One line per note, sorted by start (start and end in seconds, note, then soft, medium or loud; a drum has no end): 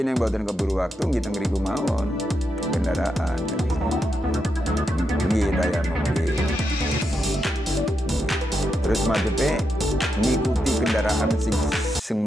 0.16 3.56 G3 medium
0.16 3.56 D4 medium
0.16 6.98 E4 medium
0.16 3.56 A4 medium
0.16 3.56 B4 medium
0.16 kick loud
0.16 closed hi-hat medium
0.27 closed hi-hat medium
0.48 closed hi-hat soft
0.59 kick loud
0.59 closed hi-hat medium
0.70 closed hi-hat soft
0.91 closed hi-hat soft
1.02 kick loud
1.02 closed hi-hat medium
1.13 closed hi-hat soft
1.23 closed hi-hat medium
1.34 closed hi-hat soft
1.45 kick loud
1.45 closed hi-hat medium
1.56 closed hi-hat soft
1.66 closed hi-hat soft
1.77 closed hi-hat medium
1.88 kick loud
1.88 closed hi-hat medium
1.98 closed hi-hat soft
2.20 closed hi-hat soft
2.30 kick loud
2.30 closed hi-hat medium
2.41 closed hi-hat soft
2.63 closed hi-hat soft
2.73 kick loud
2.73 closed hi-hat medium
2.84 closed hi-hat soft
2.95 kick medium
2.95 closed hi-hat medium
3.06 closed hi-hat soft
3.16 kick loud
3.16 closed hi-hat medium
3.27 closed hi-hat soft
3.38 closed hi-hat soft
3.48 closed hi-hat medium
3.59 6.99 A3 medium
3.59 3.63 B3 medium
3.59 6.99 D4 medium
3.59 kick loud
3.59 closed hi-hat medium
3.70 3.79 D2 loud
3.70 3.73 E4 medium
3.70 closed hi-hat soft
3.81 3.98 D2 medium
3.81 3.89 F#3 loud
3.91 3.97 B3 medium
3.91 closed hi-hat medium
4.02 4.11 A3 medium
4.02 kick loud
4.02 closed hi-hat medium
4.13 4.16 D4 medium
4.13 closed hi-hat soft
4.23 4.41 D2 medium
4.23 4.29 B3 loud
4.34 4.40 B2 medium
4.34 closed hi-hat soft
4.45 4.48 B3 medium
4.45 kick loud
4.45 closed hi-hat medium
4.56 4.59 E4 medium
4.56 closed hi-hat soft
4.66 4.84 D2 medium
4.66 4.75 F#3 loud
4.66 closed hi-hat medium
4.77 4.83 B3 medium
4.77 closed hi-hat soft
4.88 4.96 A3 medium
4.88 kick loud
4.88 closed hi-hat medium
4.98 5.02 D4 medium
4.98 closed hi-hat soft
5.09 5.27 D2 medium
5.09 5.15 B3 loud
5.09 closed hi-hat soft
5.20 5.26 B2 medium
5.20 closed hi-hat soft
5.31 5.34 B3 medium
5.31 kick loud
5.31 closed hi-hat medium
5.41 5.50 D2 loud
5.41 5.45 E4 medium
5.41 closed hi-hat soft
5.52 5.69 D2 medium
5.52 5.61 F#3 loud
5.63 5.68 B3 medium
5.63 closed hi-hat soft
5.73 5.82 A3 medium
5.73 kick loud
5.73 closed hi-hat medium
5.84 5.88 D4 medium
5.84 closed hi-hat soft
5.95 6.12 D2 medium
5.95 6.01 B3 loud
6.05 6.11 B2 medium
6.05 closed hi-hat soft
6.16 6.20 B3 medium
6.16 kick loud
6.16 closed hi-hat medium
6.16 reverse cymbal medium
6.27 6.31 E4 medium
6.27 closed hi-hat soft
6.38 6.55 D2 medium
6.38 6.46 F#3 loud
6.38 kick medium
6.38 closed hi-hat medium
6.48 6.54 B3 medium
6.48 closed hi-hat soft
6.59 6.68 A3 medium
6.59 kick loud
6.59 closed hi-hat medium
6.70 6.73 D4 medium
6.70 closed hi-hat soft
6.81 6.98 D2 medium
6.81 6.86 B3 medium
6.81 closed hi-hat soft
6.91 6.97 B2 medium
6.91 closed hi-hat soft
7.02 10.42 G3 medium
7.02 11.99 D4 medium
7.02 11.99 E4 medium
7.02 10.42 A4 medium
7.02 10.42 B4 medium
7.02 7.11 E5 loud
7.02 kick loud
7.02 closed hi-hat medium
7.02 crash medium
7.13 7.21 G1 loud
7.13 7.22 G4 medium
7.13 closed hi-hat medium
7.23 7.41 G1 medium
7.23 7.33 G4 medium
7.23 open hi-hat loud
7.34 7.43 E5 loud
7.34 closed hi-hat medium
7.45 7.54 G4 medium
7.45 kick loud
7.45 clap loud
7.45 closed hi-hat medium
7.55 7.65 G4 medium
7.55 closed hi-hat medium
7.66 7.84 G1 medium
7.66 7.76 G4 medium
7.66 open hi-hat loud
7.77 7.86 D5 medium
7.77 closed hi-hat medium
7.88 7.97 G4 medium
7.88 kick loud
7.88 closed hi-hat medium
7.98 8.08 G4 medium
7.98 closed hi-hat medium
8.09 8.27 G1 medium
8.09 8.18 B4 medium
8.09 kick medium
8.09 open hi-hat loud
8.20 8.29 G4 medium
8.20 closed hi-hat medium
8.30 8.40 G4 medium
8.30 kick loud
8.30 clap loud
8.30 closed hi-hat medium
8.41 8.51 B4 medium
8.41 closed hi-hat medium
8.52 8.69 G1 medium
8.52 8.61 G4 medium
8.52 open hi-hat loud
8.63 8.72 G4 medium
8.63 closed hi-hat medium
8.73 8.83 D5 loud
8.73 kick loud
8.73 closed hi-hat medium
8.84 8.93 G1 loud
8.84 8.93 G4 medium
8.84 closed hi-hat medium
8.95 9.12 G1 medium
8.95 9.04 G4 medium
8.95 open hi-hat loud
9.05 9.15 D5 loud
9.05 closed hi-hat medium
9.16 9.26 G4 medium
9.16 kick loud
9.16 clap loud
9.16 closed hi-hat medium
9.27 9.36 G4 medium
9.27 closed hi-hat medium
9.38 9.55 G1 medium
9.38 9.47 G4 medium
9.38 open hi-hat loud
9.48 9.58 B4 medium
9.48 closed hi-hat medium
9.59 9.69 G4 medium
9.59 kick loud
9.59 closed hi-hat medium
9.70 9.79 G4 medium
9.70 closed hi-hat soft
9.81 9.98 G1 medium
9.81 9.90 A4 medium
9.81 kick medium
9.81 open hi-hat loud
9.91 10.01 G4 medium
9.91 closed hi-hat soft
10.02 10.11 G4 medium
10.02 kick loud
10.02 clap loud
10.02 closed hi-hat medium
10.13 10.22 A4 medium
10.13 closed hi-hat medium
10.23 10.41 G1 medium
10.23 10.33 G4 medium
10.23 open hi-hat loud
10.34 10.44 G4 medium
10.34 closed hi-hat medium
10.45 11.99 A3 medium
10.45 10.54 E5 loud
10.45 kick loud
10.45 closed hi-hat medium
10.56 10.64 D2 loud
10.56 10.65 A4 medium
10.56 closed hi-hat medium
10.66 10.84 D2 medium
10.66 10.76 A4 medium
10.66 open hi-hat loud
10.77 10.86 E5 loud
10.77 closed hi-hat medium
10.88 10.97 A4 medium
10.88 kick loud
10.88 clap loud
10.88 closed hi-hat medium
10.99 11.08 A4 medium
10.99 closed hi-hat medium
11.09 11.27 D2 medium
11.09 11.19 A4 medium
11.09 open hi-hat loud
11.20 11.29 C#5 medium
11.20 closed hi-hat soft
11.31 11.40 A4 medium
11.31 kick loud
11.31 closed hi-hat medium
11.41 11.51 A4 medium
11.41 closed hi-hat soft
11.52 11.69 D2 loud
11.52 11.61 B4 medium
11.52 kick medium
11.52 open hi-hat loud
11.63 11.72 A4 medium
11.63 closed hi-hat soft
11.73 11.83 A4 medium
11.73 kick loud
11.73 clap loud
11.73 closed hi-hat medium
11.84 11.94 B4 medium
11.84 closed hi-hat soft
11.95 11.99 D2 medium
11.95 11.99 A4 medium
11.95 open hi-hat loud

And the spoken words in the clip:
nek mboten keburu waktu nggih teng mriku mawon teng kendaraan sayang tayamum nggih tayamum nggih tayamum nggih terus madepe ngikuti kendaraan sing sing